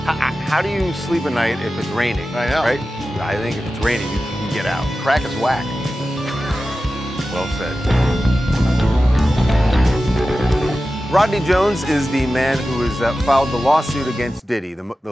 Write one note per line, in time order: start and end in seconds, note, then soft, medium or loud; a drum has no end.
0.00 0.29 D1 medium
0.00 0.78 D2 medium
0.00 0.79 A2 medium
0.00 0.79 D3 medium
0.00 2.45 F#3 medium
0.00 0.79 D4 medium
0.00 0.81 A4 medium
0.00 0.78 C#5 medium
0.13 high conga medium
0.27 0.42 B1 medium
0.47 snare loud
0.47 open hi-hat soft
0.62 0.76 F1 medium
0.78 1.07 F#1 medium
0.78 2.45 F#2 medium
0.78 2.46 C#3 medium
0.78 2.47 F#3 medium
0.78 2.46 A3 medium
0.78 2.47 G#5 medium
0.78 kick medium
0.78 low conga medium
0.83 1.50 A4 medium
0.98 snare soft
1.13 2.20 F#2 medium
1.13 open hi-hat soft
1.46 2.17 G#4 medium
1.46 low conga medium
1.63 high conga medium
1.81 snare medium
1.81 open hi-hat soft
1.98 high conga medium
2.15 3.02 A4 medium
2.15 kick medium
2.15 high conga medium
2.15 low conga medium
2.31 high conga medium
2.46 2.61 D1 medium
2.46 3.80 D2 medium
2.46 3.80 A2 medium
2.46 3.81 D3 medium
2.46 3.80 F#3 medium
2.46 3.81 D4 medium
2.46 3.81 B4 medium
2.46 kick medium
2.46 snare medium
2.46 low conga medium
2.65 2.78 D1 medium
2.65 snare soft
2.81 mid tom medium
2.81 high conga medium
2.98 3.11 D2 medium
2.98 3.47 G#4 medium
2.98 snare medium
3.14 3.68 A1 medium
3.14 mid tom medium
3.33 mid tom medium
3.49 snare medium
3.49 low conga medium
3.67 floor tom medium
3.82 6.48 C#2 medium
3.82 4.22 C#2 loud
3.82 6.49 G#2 medium
3.82 6.49 C#3 medium
3.82 9.14 F3 medium
3.82 11.48 C#4 medium
3.82 4.45 B4 medium
3.82 9.14 B4 medium
3.82 kick loud
3.82 crash loud
4.16 kick medium
4.16 high conga medium
4.32 4.45 G#1 medium
4.49 4.82 B4 medium
4.49 snare loud
4.49 open hi-hat medium
4.65 4.92 B1 medium
4.65 snare soft
4.83 5.16 B4 medium
4.83 kick medium
4.83 high conga medium
4.83 low conga medium
5.16 5.43 C#3 medium
5.16 6.20 B4 medium
5.16 kick loud
5.16 open hi-hat medium
5.16 high conga medium
5.33 low conga medium
5.49 5.89 B1 medium
5.67 high conga medium
5.84 snare loud
5.84 open hi-hat medium
5.99 6.26 C#3 medium
5.99 high conga medium
6.17 6.52 D5 medium
6.17 low conga medium
6.33 6.73 C#2 medium
6.50 9.16 C#2 medium
6.50 9.17 G#2 medium
6.50 9.17 C#3 loud
6.50 7.20 C#5 loud
6.50 kick loud
6.50 open hi-hat medium
6.83 7.11 C#2 medium
6.83 kick medium
6.83 high conga medium
7.16 7.56 C#2 medium
7.16 7.24 F5 loud
7.16 snare loud
7.16 open hi-hat medium
7.24 7.31 F#5 medium
7.35 7.86 F5 loud
7.35 snare soft
7.50 kick medium
7.50 high conga medium
7.50 low conga medium
7.67 7.93 G#1 medium
7.84 8.82 F5 loud
7.84 kick loud
7.84 open hi-hat medium
7.84 high conga medium
8.00 8.27 C#2 medium
8.00 low conga medium
8.35 high conga medium
8.50 8.64 C#2 medium
8.50 snare loud
8.50 open hi-hat medium
8.67 high conga medium
8.83 9.11 C#2 medium
8.83 low conga medium
9.18 11.50 D2 medium
9.18 9.58 D2 medium
9.18 11.51 A2 loud
9.18 11.52 D3 loud
9.18 11.51 D4 medium
9.18 11.52 F#4 medium
9.18 9.85 A4 loud
9.18 kick loud
9.18 open hi-hat medium
9.51 kick medium
9.51 high conga medium
9.68 9.81 A1 medium
9.85 10.17 A4 medium
9.85 snare loud
9.85 open hi-hat medium
10.02 10.29 C#2 medium
10.02 snare soft
10.17 10.50 A4 medium
10.17 kick medium
10.17 high conga medium
10.17 low conga medium
10.51 10.79 D3 medium
10.51 11.51 A4 medium
10.51 kick loud
10.51 open hi-hat soft
10.51 high conga medium
10.66 low conga medium
10.85 11.25 C#2 medium
11.00 high conga medium
11.19 snare loud
11.19 open hi-hat medium
11.34 11.49 C#2 medium
11.34 high conga medium
11.50 12.06 F#1 medium
11.50 14.19 F#2 medium
11.50 14.19 C#3 medium
11.50 14.39 F#3 medium
11.50 14.20 F#3 medium
11.50 14.39 A3 medium
11.50 11.84 B4 medium
11.50 14.39 G#5 medium
11.50 kick loud
11.50 low conga medium
11.85 12.55 A4 loud
11.85 open hi-hat medium
12.19 12.46 F#1 loud
12.19 kick medium
12.19 high conga medium
12.52 12.93 F#1 medium
12.52 13.17 C#5 loud
12.52 snare loud
12.52 open hi-hat medium
12.71 snare soft
12.86 kick medium
12.86 high conga medium
12.86 low conga medium
13.04 13.30 C#2 medium
13.18 14.16 C#5 medium
13.18 kick loud
13.18 open hi-hat medium
13.18 high conga medium
13.35 13.64 F#1 medium
13.35 low conga medium
13.68 high conga medium
13.87 14.01 F#1 medium
13.87 snare loud
13.87 open hi-hat medium
13.87 high conga medium
14.03 high conga medium
14.20 14.39 B1 medium
14.20 low conga medium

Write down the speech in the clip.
How, how do you sleep at night if it's raining? I know. Right? I think if it's raining, you, you get out. crack is whack. Well said. Rodney Jones is the man who has uh, filed the lawsuit against Diddy, the, the